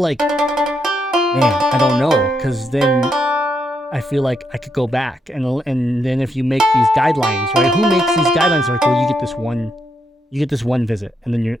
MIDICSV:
0, 0, Header, 1, 2, 480
1, 0, Start_track
1, 0, Tempo, 500000
1, 10985, End_track
2, 0, Start_track
2, 0, Title_t, "Pipa"
2, 0, Program_c, 0, 105
2, 187, Note_on_c, 0, 62, 47
2, 262, Note_off_c, 0, 62, 0
2, 281, Note_on_c, 0, 62, 39
2, 355, Note_off_c, 0, 62, 0
2, 370, Note_on_c, 0, 62, 42
2, 444, Note_off_c, 0, 62, 0
2, 464, Note_on_c, 0, 62, 36
2, 537, Note_off_c, 0, 62, 0
2, 547, Note_on_c, 0, 62, 41
2, 624, Note_off_c, 0, 62, 0
2, 634, Note_on_c, 0, 62, 37
2, 713, Note_off_c, 0, 62, 0
2, 811, Note_on_c, 0, 67, 54
2, 1071, Note_off_c, 0, 67, 0
2, 1088, Note_on_c, 0, 65, 51
2, 1338, Note_off_c, 0, 65, 0
2, 1358, Note_on_c, 0, 62, 53
2, 1434, Note_off_c, 0, 62, 0
2, 1445, Note_on_c, 0, 62, 39
2, 1526, Note_off_c, 0, 62, 0
2, 1537, Note_on_c, 0, 62, 44
2, 1623, Note_off_c, 0, 62, 0
2, 1644, Note_on_c, 0, 62, 42
2, 1710, Note_off_c, 0, 62, 0
2, 1721, Note_on_c, 0, 62, 42
2, 1806, Note_off_c, 0, 62, 0
2, 1818, Note_on_c, 0, 62, 38
2, 1900, Note_off_c, 0, 62, 0
2, 2025, Note_on_c, 0, 60, 56
2, 2645, Note_off_c, 0, 60, 0
2, 2700, Note_on_c, 0, 60, 51
2, 2902, Note_off_c, 0, 60, 0
2, 2908, Note_on_c, 0, 65, 36
2, 2988, Note_off_c, 0, 65, 0
2, 2993, Note_on_c, 0, 62, 49
2, 4756, Note_off_c, 0, 62, 0
2, 6336, Note_on_c, 0, 69, 74
2, 6891, Note_off_c, 0, 69, 0
2, 6938, Note_on_c, 0, 67, 62
2, 7230, Note_off_c, 0, 67, 0
2, 7256, Note_on_c, 0, 65, 66
2, 7321, Note_off_c, 0, 65, 0
2, 7332, Note_on_c, 0, 65, 42
2, 7404, Note_off_c, 0, 65, 0
2, 7415, Note_on_c, 0, 65, 44
2, 7497, Note_off_c, 0, 65, 0
2, 7516, Note_on_c, 0, 65, 36
2, 7577, Note_off_c, 0, 65, 0
2, 7588, Note_on_c, 0, 65, 44
2, 7661, Note_off_c, 0, 65, 0
2, 7672, Note_on_c, 0, 65, 37
2, 7742, Note_off_c, 0, 65, 0
2, 7754, Note_on_c, 0, 65, 46
2, 7837, Note_off_c, 0, 65, 0
2, 7849, Note_on_c, 0, 65, 42
2, 7911, Note_off_c, 0, 65, 0
2, 7922, Note_on_c, 0, 65, 50
2, 8007, Note_off_c, 0, 65, 0
2, 8069, Note_on_c, 0, 67, 53
2, 8433, Note_off_c, 0, 67, 0
2, 8464, Note_on_c, 0, 62, 49
2, 10560, Note_off_c, 0, 62, 0
2, 10985, End_track
0, 0, End_of_file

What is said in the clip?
like man, I don't know cuz then I feel like I could go back and and then if you make these guidelines, right? Who makes these guidelines like, well, you get this one you get this one visit and then you're